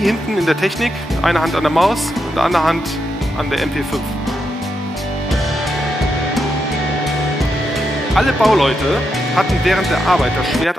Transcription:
Already playing: D2 D3 A3 D4
0.04 D3 A3 D4 A4, snare, closed hi-hat
0.40 D3 A3 D4, closed hi-hat
0.74 D2 D3 A3 D4, closed hi-hat
1.09 A1 A2 E3 A3 C#4, kick, closed hi-hat
1.45 A1 A2 E3 A3, closed hi-hat
1.80 A1 D4, closed hi-hat
2.14 A1 A2 E3 A3 E4 B4, snare, closed hi-hat
2.51 A1 A2 E3 A3 D4, closed hi-hat
2.85 A1 A2 E3 A3 C#4, closed hi-hat
3.18 G1 G2 D3 D4, kick, closed hi-hat
3.23 G3
3.55 G1 G2 D3 G3 C#4, closed hi-hat
3.91 G1 A3 B3, closed hi-hat
4.25 G2 D3 G3 B3 G4, snare, closed hi-hat
4.61 G2 D3 G3 B3, closed hi-hat
4.94 G1 G2 D3 G3 D5, closed hi-hat
5.29 D2 D3 E3 A3 D4 D5, kick, crash
5.65 D2 E3 A3 D4 F#5, ride
5.99 D2 D3 E3 A3 D4, kick, ride
6.35 D2 A3 D4 G5, snare, ride
6.39 E3
6.69 D2 D3 E3 A3 D4 F#5, ride
7.05 D2 E3 A3 D4, ride
7.39 D2 D3 E3 A3 D4 E5, kick, ride
7.74 D2 E3 A3 D4, ride
8.10 D2 D3 E3 A3 D4, kick, ride
8.44 D2 E3 A3 D4 C#5, snare, ride
8.80 D2 D3 E3 A3 D4, ride
9.13 B2 E3 A3 D4 F#5, ride
9.49 A1 A2 D3 E3 A3 D4, kick, ride
9.84 A1 E3 A3 D4, ride
10.19 A1 D3 E3 A3 D4, kick, ride
10.51 A1 D4 E5, snare, ride
10.56 E3 A3

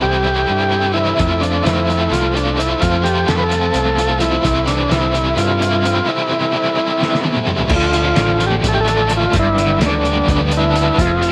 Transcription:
Already playing: A4 C5 E5
0.02 C2 E3 G3 C4 E4 G4
0.26 G3 C4 E4
0.50 G2
0.72 G3 C4 E4
0.94 C3 E3 G3 E4
0.98 C4 E4
1.19 F2 F3 A3 C4 F4 C5 A5, kick, closed hi-hat
1.41 C4 D4 F4, closed hi-hat
1.45 A3
1.63 F2 F3 A3 C4 E4, snare, closed hi-hat
1.68 F4
1.89 A3 C4 F4, closed hi-hat
2.11 C2 F4, snare, closed hi-hat
2.35 A3 C4 D4 F4, closed hi-hat
2.56 F3 A3 C4 E4 F4, closed hi-hat
2.80 F2 F3 A3 C4 F4, kick, closed hi-hat
2.85 F4
3.04 C4 F4 G4, closed hi-hat
3.08 A3
3.28 F2 F3 A3 C4 F4 A4, snare, closed hi-hat
3.38 B4
3.43 A4
3.51 A3 C4 F4, closed hi-hat
3.74 C2, closed hi-hat
3.98 A3 C4 F4, closed hi-hat
4.20 F3 A3 C4 E4 F4, closed hi-hat
4.43 C2 C3 E3 G3 C4 E4 A4 E5, kick, closed hi-hat
4.67 G3 C4 D4 E4, snare, closed hi-hat
4.91 C2 E3 G3 C4 E4, snare, closed hi-hat
5.14 G3 C4 E4, closed hi-hat
5.37 G2 F4, closed hi-hat
5.62 G3 C4 E4, closed hi-hat
5.85 C3 E3 G3 C4 E4, closed hi-hat
6.07 C3 E3 G3 C4 E4
6.31 G3 C4 E4
6.54 E3 G3 C4 E4
6.78 G3 C4 E4
7.02 snare
7.15 snare
7.24 G3 C4 E4, high tom
7.37 mid tom
7.46 C3 E3 G3 C4 E4, mid tom
7.59 floor tom
7.68 D2 D3 A4 D5 F5, kick, crash, high conga, low conga
7.76 F4
7.93 F3, closed hi-hat
8.16 A1 D3, snare, closed hi-hat
8.29 low conga
8.40 F3, snare, closed hi-hat
8.47 G4
8.51 high conga
8.64 A1 A3, kick, closed hi-hat
8.68 A4
8.74 G4, low conga
8.81 A4
8.88 D4, closed hi-hat
9.09 A3, closed hi-hat
9.17 F4
9.31 G1 G2 B4 D5 G5, kick, closed hi-hat, high conga, low conga
9.39 E4
9.58 D3, closed hi-hat
9.79 D2 D3, snare, closed hi-hat
9.86 D4
9.94 low conga
10.05 G3, closed hi-hat
10.16 high conga
10.28 D2 B3 D4, kick, closed hi-hat
10.40 low conga
10.51 D4, closed hi-hat
10.57 E4
10.76 B3, closed hi-hat
10.98 F1 F2 F4 C5 F5 A5, kick, closed hi-hat, high conga, low conga
11.22 C3, closed hi-hat

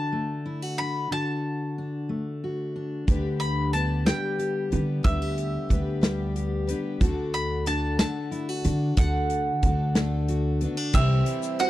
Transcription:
Already playing: D3 D4 F#4 A5
0.12 A3
0.46 E4
0.62 F#4
0.78 D4 B5
1.11 D3 F#4 A5
1.78 D4
2.09 A3
2.44 F#4
2.76 D4
3.07 D2 D3 G3 D4 G4 B4, kick, closed hi-hat
3.40 B5, closed hi-hat
3.73 G3 B3 D4 G4 B4 A5, closed hi-hat
4.05 D3 G3 D4 G4 B4 G5, snare, closed hi-hat
4.38 G4, closed hi-hat
4.71 D3 B3 D4 G4 B4, closed hi-hat
5.03 D2 D3 G3 D4 E4 G4 B4 E5, kick, closed hi-hat
5.22 G4
5.38 closed hi-hat
5.69 D2 G3 B3 D4 G4 B4, kick, closed hi-hat
6.01 D3 G3 D4 G4 B4, snare, closed hi-hat
6.36 G4, closed hi-hat
6.67 B3 D4 G4 B4, closed hi-hat
7.00 D2 D3 A3 D4 F#4 A4, kick, closed hi-hat
7.34 B5, closed hi-hat
7.65 A3 D4 F#4 A4 A5, closed hi-hat
7.99 D3 A3 D4 F#4 A4 A5, snare, closed hi-hat
8.31 E4, closed hi-hat
8.49 F#4
8.64 D3 D4 F#4 A4, closed hi-hat
8.97 D2 D3 A3 D4 F#4 A4 F#5, kick, closed hi-hat
9.30 closed hi-hat
9.63 D2 A3 D4 F#4 A4, kick, closed hi-hat
9.95 D3 A3 D4 F#4 A4, snare, closed hi-hat
10.28 F#4, closed hi-hat
10.61 B3 D4 F#4 A4, closed hi-hat
10.77 D4
10.93 C2 C3 E3 G3 C4 E4 G4 C5 E5, kick, crash, shaker
11.26 closed hi-hat
11.43 shaker
11.59 G3 C4 E4 F#4 C5 F#5, closed hi-hat

